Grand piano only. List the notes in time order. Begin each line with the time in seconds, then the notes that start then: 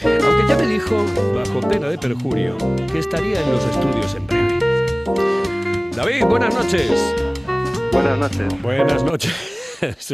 0.03 A#3 D#4 G#4 C#5
0.49 A#3 D#4 G#4 C#5
1.16 A3 D4 G4 B4
1.62 A3 D4 G4 A4
2.30 F3 A#3 D#4 A4
2.60 G3 C4 F4 A#4
3.46 A3 D4 G4 C5
3.75 G3 C4 F4 C5
5.06 G3 C4 F4 A#4
6.20 G3 C4 F4 A#4
6.89 G#3 C#4 F#4 A#4
7.92 F#3 C4 F4 G#4
8.78 C3 F4 A#4 C#5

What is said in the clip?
aunque ya me dijo, bajo pena de perjurio, que estaría en los estudios en breve. David, buenas noches. Buenas noches. Buenas noches.